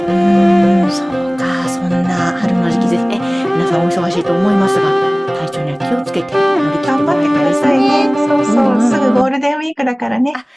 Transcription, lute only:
0.08 0.29 F3 medium
0.08 0.30 C4 loud
0.35 0.45 F3 medium
0.35 0.46 C4 medium
0.47 0.58 F3 medium
0.47 0.59 C4 medium
0.62 0.82 F3 medium
0.62 0.83 C4 loud
0.87 1.08 F3 medium
0.87 1.08 C4 medium
1.12 1.33 F3 medium
1.12 1.34 C4 medium
1.38 1.59 F3 medium
1.38 1.60 C4 medium
1.64 1.85 F3 medium
1.64 1.86 C4 loud
1.90 2.01 F3 medium
1.90 2.02 C4 medium
2.04 2.14 F3 medium
2.04 2.15 C4 medium
2.17 2.37 F3 loud
2.17 2.38 C4 loud
2.43 2.53 F3 medium
2.43 2.54 C4 medium
2.55 2.66 F3 medium
2.55 2.67 C4 medium
2.68 2.89 F3 medium
2.68 2.90 C4 medium
2.95 3.15 F3 medium
2.95 3.16 C4 medium
3.20 3.41 F3 medium
3.20 3.42 C4 medium
3.46 3.67 F3 medium
3.46 3.68 C4 medium
3.72 3.93 F3 medium
3.72 3.94 C4 loud
3.98 4.08 F3 medium
3.98 4.10 C4 medium
4.11 4.21 F3 medium
4.11 4.22 C4 medium
4.24 4.45 F3 medium
4.24 4.46 C4 loud
4.50 4.60 F3 medium
4.50 4.61 C4 medium
4.63 4.73 F3 medium
4.63 4.75 C4 medium
4.75 4.96 F3 medium
4.75 4.97 C4 loud
5.01 5.23 F3 medium
5.01 5.24 C4 loud
5.27 5.49 F3 loud
5.27 5.49 C4 loud
5.53 5.75 F3 medium
5.53 5.76 C4 loud
5.80 6.01 F3 loud
5.80 6.02 C4 loud
6.06 6.16 F3 medium
6.06 6.17 C4 medium
6.19 6.30 F3 medium
6.19 6.30 C4 medium
6.32 6.53 G3 loud
6.32 6.54 D4 medium
6.58 6.79 G3 medium
6.58 6.80 D4 medium
6.83 7.04 G3 loud
6.83 7.05 D4 loud
7.10 7.31 G3 medium
7.10 7.31 D4 medium
7.35 7.56 G3 medium
7.35 7.57 D4 loud
7.61 7.71 G3 medium
7.61 7.73 D4 medium
7.74 7.85 G3 medium
7.74 7.86 D4 medium
7.88 8.08 G3 medium
7.88 8.09 D4 loud
8.14 8.24 G3 medium
8.14 8.24 D4 medium
8.26 8.36 G3 medium
8.26 8.37 D4 medium
8.39 8.59 G3 loud
8.39 8.60 D4 loud
8.64 8.85 G3 medium
8.64 8.86 D4 medium
8.91 9.11 G3 loud
8.91 9.12 D4 loud
9.15 9.21 G3 medium
9.15 9.21 D4 medium

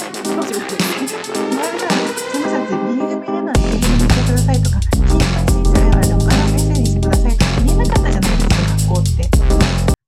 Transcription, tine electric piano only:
0.25 0.42 G#3 medium
0.25 0.42 C4 medium
0.25 0.42 D#4 medium
0.25 0.42 G4 loud
1.35 1.52 G#3 medium
1.35 1.52 C4 medium
1.35 1.52 D#4 medium
1.35 1.52 G4 loud
1.90 2.07 G#3 loud
1.90 2.07 C4 medium
1.90 2.07 D#4 medium
1.90 2.07 G4 loud
2.45 2.62 G#3 loud
2.45 2.62 C4 medium
2.45 2.62 D#4 medium
2.45 2.62 G4 loud
2.72 2.90 G#3 loud
2.72 2.90 C4 medium
2.72 2.90 D#4 medium
2.72 2.90 G4 loud
3.00 3.17 G#3 loud
3.00 3.17 C4 medium
3.00 3.17 D#4 medium
3.00 3.17 G4 loud
3.28 3.45 G#3 loud
3.28 3.45 C4 medium
3.28 3.45 D#4 medium
3.28 3.45 G4 loud
3.55 3.73 G#3 medium
3.55 3.73 C4 medium
3.55 3.72 D#4 medium
3.55 3.73 G4 loud
5.10 5.21 G#3 loud
5.10 5.21 C4 medium
5.10 5.21 D#4 medium
5.10 5.21 G4 loud
5.48 5.62 G#3 medium
5.48 5.62 C4 medium
5.48 5.62 D#4 medium
5.48 5.62 G4 loud
5.65 5.74 G#3 medium
5.65 5.74 C4 medium
5.65 5.74 D#4 medium
5.65 5.74 G4 medium
5.76 6.99 G#3 medium
5.76 6.99 C4 medium
5.76 6.99 D#4 medium
5.76 6.99 G4 medium
7.03 7.26 G#3 medium
7.03 7.26 C4 medium
7.03 7.26 D#4 medium
7.03 7.26 G4 medium
7.68 7.85 G#3 medium
7.68 7.85 C4 medium
7.68 7.85 D#4 medium
7.68 7.85 G4 medium
7.96 8.13 G#3 loud
7.96 8.13 C4 medium
7.96 8.13 D#4 medium
7.96 8.13 G4 loud
9.50 9.61 G#3 loud
9.50 9.61 C4 medium
9.50 9.61 D#4 medium
9.50 9.61 G4 loud
9.88 9.94 G#3 loud
9.88 9.94 C4 medium
9.88 9.94 D#4 medium
9.88 9.94 G4 loud

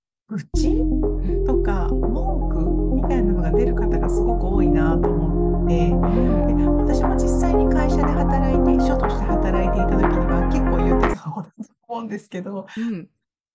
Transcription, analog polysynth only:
0.54 1.19 D#4 loud
1.29 2.19 G4 medium
2.29 2.94 D#4 medium
3.04 4.44 F4 loud
4.54 5.19 D4 loud
5.29 6.19 F4 loud
6.29 6.94 D4 medium
7.04 8.44 C4 loud
8.54 9.19 C4 loud
9.29 10.19 D#4 loud
10.29 10.94 C4 loud
11.04 11.14 D#4 loud

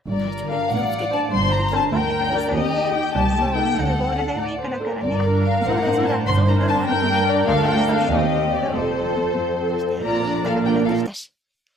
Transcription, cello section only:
0.09 0.58 G2 medium
0.71 1.20 A2 soft
1.32 1.81 G2 medium
1.93 2.42 D2 medium
2.54 3.03 D#2 medium
3.14 3.63 C2 medium
3.76 4.26 D2 medium
4.38 4.89 A2 soft
5.02 5.58 G2 medium
5.65 6.19 A2 soft
6.27 6.80 G2 medium
6.87 7.41 G2 medium
7.47 8.02 D2 medium
8.09 8.66 D#2 medium
8.73 9.31 F2 soft
9.38 9.96 F2 soft
10.03 11.07 A#2 soft

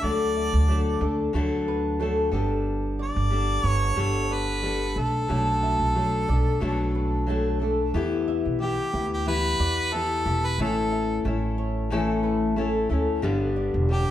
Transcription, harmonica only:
0.04 1.02 D5 medium
3.03 3.65 D5 loud
3.65 4.01 C#5 loud
4.01 4.35 C#5 medium
4.33 5.00 B4 medium
4.99 7.29 A4 medium
8.61 9.08 G4 medium
9.14 9.26 G4 medium
9.28 9.95 B4 loud
9.93 10.47 A4 loud
10.45 10.59 B4 medium
10.61 11.22 A4 medium
13.92 14.10 G4 medium

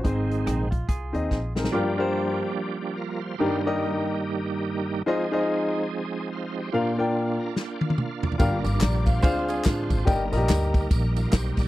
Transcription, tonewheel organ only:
0.03 0.68 D#3 soft
0.03 0.68 G#3 soft
0.03 0.68 C4 medium
1.71 3.36 F3 medium
1.71 3.36 G3 medium
1.71 3.36 A#3 medium
1.71 2.79 D4 medium
1.71 2.79 G4 medium
2.81 2.97 D4 medium
2.81 2.97 G4 medium
2.97 3.22 F4 medium
2.97 3.21 A#4 medium
3.21 3.62 C5 medium
3.21 3.62 F5 medium
3.38 5.03 G2 medium
3.38 5.03 D#3 medium
3.38 5.02 G3 medium
3.38 5.02 A#3 medium
3.38 5.02 D#4 medium
3.38 5.02 G4 medium
5.06 6.70 F3 medium
5.06 6.70 G#3 medium
5.06 6.70 C4 medium
5.06 6.70 D#4 medium
5.06 6.29 G#4 medium
6.33 6.56 C5 medium
6.33 6.56 F5 medium
6.58 6.97 G4 medium
6.58 6.97 C5 medium
6.72 8.36 A#3 medium
6.72 6.79 C#4 medium
6.72 8.36 F4 medium
6.77 8.39 D4 medium
7.39 7.55 A#5 medium
7.57 7.80 G5 medium
7.81 7.97 F5 medium
7.99 8.22 F5 medium
8.25 8.39 D5 medium
8.41 9.23 G3 medium
8.41 9.22 A#3 medium
8.41 9.22 D4 medium
8.41 9.23 F4 medium
8.41 8.81 A#4 medium
8.84 9.07 G4 medium
8.84 9.07 D5 medium
9.07 9.22 C5 medium
9.07 9.47 F5 medium
9.22 10.05 G#3 medium
9.22 10.05 C4 medium
9.22 10.05 D4 medium
9.22 9.29 D#4 medium
9.22 10.05 C5 medium
9.28 10.08 F4 medium
10.07 10.13 F3 medium
10.07 11.68 A#3 medium
10.07 11.68 D#4 medium
10.07 11.14 A#4 medium
10.12 11.68 G3 medium
11.17 11.33 F4 medium
11.17 11.32 A#4 medium
11.35 11.58 G4 medium
11.35 11.58 C5 medium
11.59 11.68 G4 medium
11.59 11.68 D5 medium

